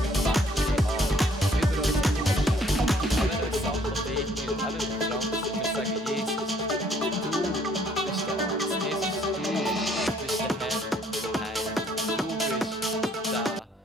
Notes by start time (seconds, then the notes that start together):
Already playing: A3 A4
0.04 G3, closed hi-hat, shekere
0.14 G1 G3 G4, open hi-hat, shekere
0.25 G1 E4 G4, closed hi-hat, shekere
0.35 G3, kick, clap, closed hi-hat, ride, shekere
0.46 G3 G4, closed hi-hat, shekere
0.56 G1 D4 G4, open hi-hat, shekere
0.67 G1 G3, closed hi-hat, shekere
0.78 G3 G4, kick, closed hi-hat, ride, shekere
0.89 G4, closed hi-hat, shekere
0.99 G1 G3, open hi-hat, shekere
1.10 G1 G3 G4, closed hi-hat, shekere
1.20 F#4 G4, kick, clap, closed hi-hat, ride, shekere
1.31 G3, closed hi-hat, shekere
1.41 G2 G3 G4, open hi-hat, shekere
1.52 B1 G3 G4, closed hi-hat, shekere
1.62 G3 D4, kick, closed hi-hat, ride, shekere
1.73 D3 G4, closed hi-hat, shekere
1.84 G1 D3 G4, open hi-hat, shekere
1.94 G1 G3 D4, closed hi-hat, shekere
2.05 D3 G4, kick, clap, closed hi-hat, ride, shekere
2.15 D3 G4, closed hi-hat, shekere
2.26 G2 G3 B3, open hi-hat, shekere
2.36 G1 D3 G4, closed hi-hat, shekere
2.46 D3 G4, kick, snare, closed hi-hat, ride, shekere
2.58 G3, snare, closed hi-hat, shekere
2.68 G1 D3 G4, open hi-hat, shekere
2.75 G1 D3 B3, snare, closed hi-hat, shekere
2.89 F#3 A4, kick, snare, clap, closed hi-hat, ride, shekere
3.00 D3 G4, snare, closed hi-hat, shekere
3.10 B1 D3 A3, open hi-hat, shekere
3.17 B1 D3 G4, snare, closed hi-hat, shekere
3.31 A3 A4, impact, shekere
3.42 A2 A4, shekere
3.53 A2 A4, shekere
3.63 A3, shekere
3.74 A2 A4, shekere
3.84 A2 A4, shekere
3.95 A3, shekere
4.05 A2 A4, shekere
4.16 A2 A4, shekere
4.26 A3, shekere
4.36 A2 A4, shekere
4.48 A2 A4, shekere
4.58 A3 C4, shekere
4.69 A2 A4, shekere
4.79 A2 A4, shekere
4.90 A2 A3, shekere
5.01 E4 A4, shekere
5.11 A3 A4, shekere
5.21 A3, shekere
5.32 E4 A4, shekere
5.43 A3 A4, shekere
5.53 A3, shekere
5.64 E4 A4, shekere
5.74 A3 A4, shekere
5.85 A3, shekere
5.95 A4, shekere
6.06 A3 A4, shekere
6.17 A3, shekere
6.27 G4 A4, shekere
6.38 A3 A4, shekere
6.48 A3, shekere
6.58 A3 A4, shekere
6.69 D4 G4, shekere
6.80 G3, shekere
6.91 G3 G4, shekere
7.01 E4 G4, shekere
7.12 G3, shekere
7.22 G3 G4, shekere
7.32 D4 G4, shekere
7.43 G3, shekere
7.54 G3 G4, shekere
7.65 G4, shekere
7.75 G3, shekere
7.85 G3 G4, shekere
7.96 F#4 G4, shekere
8.06 G3, shekere
8.17 G3 G4, shekere
8.28 G3 G4, shekere
8.39 G3 D4, shekere
8.49 G3 G4, shekere
8.60 G3 G4, shekere
8.70 G3 E4, shekere
8.80 G3 G4, shekere
8.91 G3 G4, shekere
9.02 G3 F#4, shekere
9.12 G3 G4, shekere
9.22 G3 G4, reverse cymbal, shekere
9.33 G3, shekere
9.44 G3, shekere
9.55 G3 A3, shekere
9.65 G3 A4, shekere
9.76 G3 A3, shekere
9.86 G3 G4, shekere
9.96 G3 A3, shekere
10.08 A3 A4, kick, closed hi-hat, shekere
10.18 A2 A4, closed hi-hat, shekere
10.29 A2 A4, open hi-hat, shekere
10.39 A3, closed hi-hat, shekere
10.50 A2 A4, kick, closed hi-hat, shekere
10.60 A2 A4, closed hi-hat, shekere
10.70 A3, open hi-hat, shekere
10.81 A2 A4, closed hi-hat, shekere
10.92 A2 A4, kick, closed hi-hat, shekere
11.03 A3, closed hi-hat, shekere
11.13 A2 A4, open hi-hat, shekere
11.23 A2 A4, closed hi-hat, shekere
11.34 A3 C4, kick, closed hi-hat, shekere
11.45 A2 A4, closed hi-hat, shekere
11.55 A2 A4, open hi-hat, shekere
11.66 A2 A3, closed hi-hat, shekere
11.77 E4 A4, kick, closed hi-hat, shekere
11.87 A3 A4, closed hi-hat, shekere
11.98 A3, open hi-hat, shekere
12.08 E4 A4, closed hi-hat, shekere
12.18 A3 A4, kick, closed hi-hat, shekere
12.29 A3, closed hi-hat, shekere
12.40 E4 A4, open hi-hat, shekere
12.50 A3 A4, closed hi-hat, shekere
12.61 A3, kick, closed hi-hat, shekere
12.72 A4, closed hi-hat, shekere
12.82 A3 A4, open hi-hat, shekere
12.92 A3, closed hi-hat, shekere
13.03 G4 A4, kick, closed hi-hat, shekere
13.14 A3 A4, closed hi-hat, shekere
13.24 A3, open hi-hat, shekere
13.35 A3 A4, closed hi-hat, shekere
13.45 D4 G4, kick, closed hi-hat, shekere
13.56 shekere